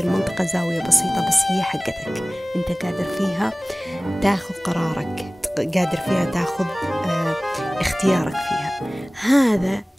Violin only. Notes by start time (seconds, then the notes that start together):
0.06 D5
0.29 E5
0.81 G5
1.80 E5
2.07 B4
2.31 C5
2.80 D5
3.43 E5
3.51 D5
3.61 C5
3.69 D5
3.81 C5
4.05 B4
5.79 G5
6.05 D#5
6.20 C5
6.37 A#4
6.55 C5
6.71 D5
6.88 C5
7.05 D#5
7.21 D5
7.39 C5
7.55 D5
7.72 D#5
7.90 F5
8.07 D#5
8.33 G#5